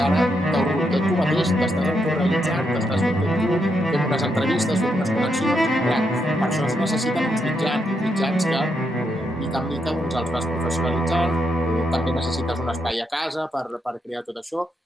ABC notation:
X:1
M:12/8
L:1/16
Q:3/8=76
K:Bphr
V:1 name="Cello" clef=bass
F,, B, F,, ^D, A, D, E, F, G, F, D, E, F,, B, F,, D, A, D, F, E, D, C, B,, A,, | G,, B, G,, E, A, E, G, F, E, D, C, B,, A,, C A,, F, B, F, A,, B, C D E C | B,, A, B,, ^D, G, D, B,, G, A, B, C A, D, E, A, G, A, G, F, E, D, C, B,, A,, | E,,24 |]